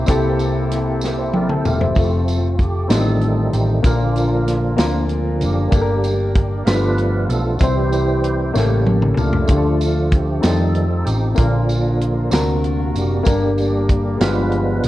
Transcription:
Already playing: C3 A#3 C4 E4 G4 A#4 C5
0.06 C2 C3 C4 E4 G4 A4, kick, closed hi-hat, tambourine
0.39 closed hi-hat, tambourine
0.72 snare, closed hi-hat
1.01 snare, tambourine
1.18 C5 E5
1.33 A#4 D5 E5 G5, high tom
1.49 A4 C5 A5, mid tom
1.64 E1 A3 C4 F4 G4 A#4 E5 G5, mid tom, tambourine
1.81 E4 G4 C5 E5, floor tom
1.94 F1 A3 C4 F4, kick, closed hi-hat, tambourine
1.98 C3 F3 A3 A4
2.28 closed hi-hat, tambourine
2.59 G4, kick, closed hi-hat
2.88 A1 A2 D#3 G3 A3 C4 D#4 F4 A4, snare, closed hi-hat, tambourine
2.92 G4
2.99 A4
3.21 closed hi-hat
3.53 A1 G4, closed hi-hat, tambourine
3.83 A#1 A#2 D3 F3 A#3 D4 F4, kick, closed hi-hat, tambourine
3.87 D4 A#4
4.16 closed hi-hat, tambourine
4.47 snare, closed hi-hat
4.76 D2 A#3 C4 F4 A#4, snare, closed hi-hat, tambourine
4.84 D4
5.09 closed hi-hat
5.41 F#1 A#3 D4 G4, closed hi-hat, tambourine
5.71 G1 G2 D3 G3 A#3 D4 G4 A4, kick, closed hi-hat, tambourine
5.82 A#4
6.04 closed hi-hat, tambourine
6.35 kick, closed hi-hat
6.65 G1 G2 F3 A3 B3 D4 F4 G4 B4, snare, closed hi-hat, tambourine
6.69 A4
6.98 closed hi-hat
7.29 B1 A4, closed hi-hat, tambourine
7.54 F#4
7.59 C2 C3 E3 G3 C4 E4 G4 C5, kick, closed hi-hat, tambourine
7.63 C5
7.92 closed hi-hat, tambourine
8.24 closed hi-hat
8.53 A1 A2 C#3 G3 A#3 C#4 G4 A4, snare, tambourine
8.86 high tom
9.02 mid tom
9.17 C#2 A3 D4 F4, mid tom, tambourine
9.33 floor tom
9.46 D2 D3 A3 D4 F4, kick, closed hi-hat, tambourine
9.50 D3 F3 A3 G4
9.57 A4
9.81 closed hi-hat, tambourine
10.11 G4, kick, closed hi-hat
10.40 F2 C4 D#4 F4 A4, snare, closed hi-hat, tambourine
10.45 D#3 G3 A3 C4 D#4
10.75 closed hi-hat
11.05 A1 G4, closed hi-hat, tambourine
11.30 E4
11.35 A#1 A#2 A#3 D4 F4 A#4, kick, closed hi-hat, tambourine
11.39 D3 F3 A#3 D4
11.69 closed hi-hat, tambourine
12.01 closed hi-hat
12.30 D2 C3 D3 C4 D4 F#4, snare, closed hi-hat, tambourine
12.34 A#3 F#4 A#4
12.64 closed hi-hat
12.95 F#1 A#3 D4 G4, closed hi-hat, tambourine
13.23 G1 G2 A#3 D4 G4 A#4, kick, closed hi-hat, tambourine
13.27 D3 G3 A#3
13.58 closed hi-hat, tambourine
13.89 kick, closed hi-hat
14.16 G2 G#3 B3 F4
14.21 G1 F3 G#3 B3 D4 F4 G4 B4, snare, closed hi-hat, tambourine
14.52 closed hi-hat
14.83 B1, closed hi-hat, tambourine

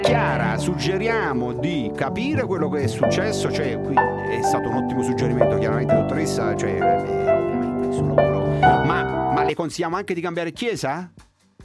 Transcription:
Already playing: C#2 G3 E4 G4 A#4 E5 F#5
0.05 D2 D5
0.33 F#3
0.58 D4
0.83 F#4
1.09 A4
1.34 F#4
1.58 D4
1.83 A3
2.08 F#3
2.33 A2
2.58 F#3
2.83 A2
3.03 G1 D5
3.30 G3
3.54 D4
3.77 G4
3.97 B4 A5
4.24 G4
4.44 D4 G5
4.71 B3
4.95 G3
5.19 D2
5.41 G3 D5
5.68 D2
5.89 G1 E5
6.15 G3
6.39 F4
6.62 G4
6.81 B4 F5
7.07 G4
7.27 F4 E5
7.53 B3
7.75 G3
7.98 D2
8.18 G3 D5
8.43 D2
8.63 C2 F#5
8.89 G3
9.13 E4
9.36 G4

